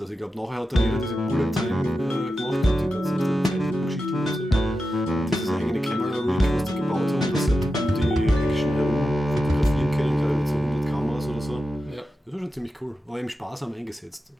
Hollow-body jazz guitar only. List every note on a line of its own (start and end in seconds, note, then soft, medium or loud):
0.74 2.60 A3 medium
0.74 2.60 E4 medium
0.74 2.61 B4 medium
0.74 2.61 C#5 medium
2.63 4.48 F#3 medium
2.63 4.49 F#4 medium
2.63 4.50 C#5 medium
2.63 4.48 D5 medium
4.51 6.36 A3 medium
4.51 6.36 E4 medium
4.51 6.37 B4 medium
4.51 6.37 C#5 medium
6.38 8.23 F#3 medium
6.38 8.24 A3 medium
6.38 8.25 F#4 medium
6.38 8.25 C#5 medium
7.74 8.08 D5 medium
8.11 8.27 F#5 medium
8.25 11.86 D3 medium
8.25 11.89 D4 medium
8.30 11.91 F#4 medium
8.30 11.94 C#5 medium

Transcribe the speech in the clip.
Also ich glaube, nachher hat dann jeder diese Bullet Time äh, gemacht und die ganzen, was die, die Zeitlupengeschichten und so. Und dieses eigene Camera Rig, was sie gebaut haben, dass sie halt um die Action herum fotografieren können, glaube ich, mit so 100 Kameras oder so. Ja. Das war schon ziemlich cool. Aber eben sparsam eingesetzt.